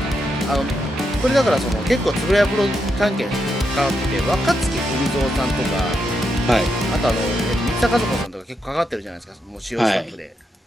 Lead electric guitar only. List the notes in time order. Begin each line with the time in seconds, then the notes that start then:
3.33 A4
3.62 G4
3.77 E4
3.90 E4
4.20 G4
4.50 E4
4.65 E4
4.79 D4
4.93 D4
5.22 C4
5.38 D4
5.66 A4
5.95 F4
6.08 D4
6.24 D4
6.53 F4
6.83 D4
7.11 A#4
7.27 A4
7.56 G4
7.70 F4
8.01 F4
8.14 G4